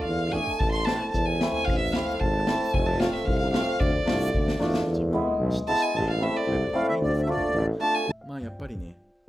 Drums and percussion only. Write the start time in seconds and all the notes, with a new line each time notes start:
0.60 kick, snare
0.87 snare
1.14 kick
1.41 snare
1.55 snare
1.68 kick
1.93 snare
2.08 snare
2.21 kick
2.47 snare
2.74 kick
3.00 snare
3.14 snare
3.28 kick
3.54 snare
3.81 kick
4.08 snare
4.34 kick
4.48 snare
4.61 snare
4.74 snare